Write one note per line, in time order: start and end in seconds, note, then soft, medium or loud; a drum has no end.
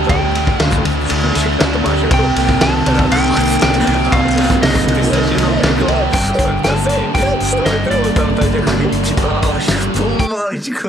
0.00 0.33 A3 medium
0.00 0.83 D4 medium
0.00 1.38 G4 medium
0.00 0.11 A5 medium
0.09 0.49 D2 medium
0.09 0.59 D3 medium
0.09 0.62 G5 medium
0.09 kick loud
0.09 ride loud
0.35 1.33 A3 medium
0.35 ride medium
0.47 kick medium
0.59 0.80 D2 medium
0.59 1.08 D3 medium
0.59 0.81 F5 medium
0.59 snare loud
0.59 ride loud
0.72 kick medium
0.84 1.05 D2 loud
0.84 1.59 D4 medium
0.84 ride medium
1.09 1.30 D2 loud
1.09 2.10 D3 medium
1.09 ride loud
1.35 1.56 D2 medium
1.35 2.10 A3 medium
1.35 ride medium
1.60 1.81 D2 loud
1.60 2.11 D4 medium
1.60 snare loud
1.60 ride loud
1.85 2.06 D2 medium
1.85 3.86 G4 medium
1.85 ride medium
2.11 2.31 C2 medium
2.11 3.36 C3 medium
2.11 2.62 G5 loud
2.11 kick loud
2.11 ride loud
2.36 2.56 C2 medium
2.36 3.36 A#3 medium
2.36 ride medium
2.49 kick medium
2.61 2.81 C2 medium
2.61 3.10 D#3 medium
2.61 3.12 A5 loud
2.61 snare loud
2.61 ride loud
2.86 3.06 C2 medium
2.86 3.61 C4 medium
2.86 ride medium
2.99 kick medium
3.11 3.32 C2 loud
3.11 4.37 D#3 medium
3.11 3.61 G5 loud
3.11 ride loud
3.25 snare soft
3.37 3.57 C2 medium
3.37 4.36 A#3 medium
3.37 ride medium
3.62 3.82 C2 medium
3.62 4.87 C4 medium
3.62 4.14 G5 loud
3.62 snare loud
3.62 ride loud
3.86 4.07 C2 loud
3.86 5.12 G4 medium
3.86 ride medium
4.12 4.52 C2 medium
4.12 5.38 C3 medium
4.12 4.62 F5 loud
4.12 kick loud
4.12 ride loud
4.37 5.37 A#3 medium
4.37 ride medium
4.50 kick loud
4.62 4.82 C2 loud
4.62 5.12 D#3 medium
4.62 5.84 D#5 medium
4.62 snare loud
4.62 ride loud
4.75 kick medium
4.87 5.07 C2 loud
4.87 5.62 C4 medium
4.87 ride medium
5.12 5.32 C2 loud
5.12 6.14 D#3 medium
5.12 ride loud
5.37 5.57 C2 medium
5.37 6.14 A#3 medium
5.37 ride medium
5.63 5.83 C2 loud
5.63 6.14 C4 medium
5.63 snare loud
5.63 ride loud
5.88 6.08 C2 medium
5.88 6.13 G4 medium
5.88 ride medium
6.13 6.32 G1 medium
6.13 8.15 G2 medium
6.13 6.64 G5 medium
6.13 kick loud
6.13 closed hi-hat medium
6.39 6.57 G1 medium
6.39 7.65 D3 medium
6.39 kick medium
6.39 closed hi-hat medium
6.63 7.01 G1 medium
6.63 7.89 A#3 medium
6.63 7.14 A5 medium
6.63 snare medium
6.63 closed hi-hat medium
6.89 7.38 D4 medium
6.89 closed hi-hat medium
7.14 7.33 G1 medium
7.14 9.17 G4 medium
7.14 7.67 G5 loud
7.14 kick loud
7.14 closed hi-hat medium
7.39 7.59 G1 medium
7.39 8.91 D4 medium
7.39 closed hi-hat medium
7.64 7.84 G1 medium
7.64 9.68 G3 medium
7.64 7.90 D#5 medium
7.64 snare loud
7.64 closed hi-hat medium
7.90 8.09 G1 medium
7.90 8.66 A#3 medium
7.90 8.88 D5 medium
7.90 closed hi-hat medium
8.04 closed hi-hat medium
8.15 8.34 G1 medium
8.15 10.19 G2 medium
8.15 kick loud
8.15 closed hi-hat medium
8.41 8.60 G1 medium
8.41 9.68 D3 medium
8.41 kick medium
8.41 closed hi-hat medium
8.66 8.85 G1 medium
8.66 9.93 A#3 medium
8.66 snare medium
8.66 closed hi-hat medium
8.92 9.10 G1 medium
8.92 9.43 D4 medium
8.92 closed hi-hat medium
9.05 closed hi-hat medium
9.17 9.54 G1 medium
9.17 10.28 G4 medium
9.17 kick loud
9.17 closed hi-hat medium
9.42 10.28 D4 medium
9.42 kick medium
9.42 closed hi-hat medium
9.68 9.87 G1 medium
9.68 10.28 G3 medium
9.68 snare loud
9.68 closed hi-hat medium
9.93 10.13 G1 medium
9.93 10.28 A#3 medium
9.93 closed hi-hat medium
10.19 10.28 G1 medium
10.19 10.28 G2 medium
10.19 10.28 G5 loud
10.19 kick loud
10.19 closed hi-hat medium